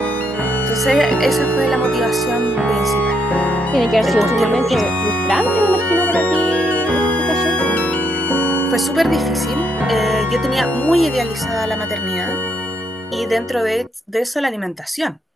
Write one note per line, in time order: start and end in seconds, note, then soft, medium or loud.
0.00 0.40 B1 medium
0.00 0.39 G#3 medium
0.00 0.39 D#4 medium
0.00 0.40 G#4 medium
0.00 0.36 B4 medium
0.00 0.22 D#6 loud
0.21 0.36 F6 medium
0.37 1.09 C2 medium
0.37 2.58 A4 loud
0.37 0.94 F#6 loud
0.92 1.12 D#6 loud
1.11 1.80 F#3 medium
1.11 1.80 D#4 medium
1.11 1.80 A4 medium
1.11 1.68 F6 loud
1.67 1.86 C#6 loud
1.84 2.52 F#3 medium
1.84 2.52 D#4 medium
1.84 2.53 A4 medium
1.84 2.56 D#6 loud
2.56 3.28 C#2 medium
2.56 3.33 G#4 loud
2.56 3.12 C#6 loud
3.10 3.68 A#5 loud
3.31 3.98 F3 medium
3.31 3.98 C#4 medium
3.31 3.67 F#4 medium
3.31 3.98 G#4 medium
3.66 4.00 F4 medium
3.66 4.04 B5 loud
4.01 4.70 F3 medium
4.01 4.70 C#4 medium
4.01 4.70 G#4 medium
4.01 4.37 A#4 loud
4.01 4.73 C#6 loud
4.36 4.72 G#4 medium
4.72 5.42 F#2 medium
4.72 5.45 F#4 loud
4.72 5.31 D#6 loud
5.30 5.82 F6 loud
5.43 6.11 F#3 medium
5.43 6.11 C#4 medium
5.43 5.81 G#4 loud
5.43 6.11 A#4 medium
5.79 6.12 A#4 loud
5.79 6.16 F#6 loud
6.12 6.83 F#3 medium
6.12 6.83 C#4 medium
6.12 6.88 F#4 loud
6.12 6.83 A#4 medium
6.12 6.36 A#6 loud
6.35 6.52 F#6 loud
6.51 6.72 G#6 loud
6.71 6.87 F#6 loud
6.86 7.57 E2 medium
6.86 7.22 G#4 loud
6.86 7.78 G#6 loud
7.22 7.59 F#4 loud
7.58 8.26 F#3 medium
7.58 8.27 C#4 medium
7.58 8.31 E4 medium
7.58 8.27 A#4 medium
7.77 7.94 E6 loud
7.93 9.03 F#6 loud
8.29 9.00 F#3 medium
8.29 9.04 C#4 medium
8.29 9.00 C#4 medium
8.29 9.00 A#4 medium
9.04 9.77 D2 medium
9.04 9.75 F#3 medium
9.04 9.42 D4 medium
9.04 9.75 F#4 medium
9.04 9.76 B4 medium
9.40 9.79 F#4 medium
9.40 9.82 B5 loud
9.78 10.55 C#2 medium
9.78 10.53 F#3 medium
9.78 10.53 F#4 medium
9.78 10.59 A#4 medium
9.78 10.54 A#4 medium
9.78 10.57 C#6 loud
10.57 11.37 C#2 medium
10.57 11.36 G#3 soft
10.57 11.36 C#4 medium
10.57 10.99 F4 medium
10.57 11.36 B4 medium
10.57 11.40 F6 medium
10.97 11.39 G#4 medium
11.39 12.24 F#2 medium
11.39 13.47 A#4 medium
11.39 13.51 F#6 medium
12.27 13.06 F#3 soft
12.27 13.06 C#4 soft
12.27 13.07 A#4 soft
13.11 13.87 F#3 soft
13.11 13.87 C#4 soft
13.11 13.87 A#4 soft